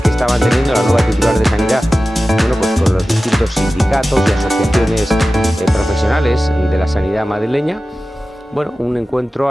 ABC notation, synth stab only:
X:1
M:4/4
L:1/16
Q:"Swing 16ths" 1/4=128
K:D
V:1 name="Synth stab"
[B,,DABf] z2 [B,,DABf]3 [B,,DABf]2 [B,,DABf] z [B,,DABa] z2 [A,EAcg] z2 | [A,EAcg]3 [A,EAcg]3 [A,EAcg] z6 z [G,DGBf] z | [G,DGBf] z2 [G,DGBf]3 [DGBf]2 [A,EAcg] z2 [A,EAcg]2 [A,EAcg] z2 | [DAcf]16- |
[DAcf]16 |]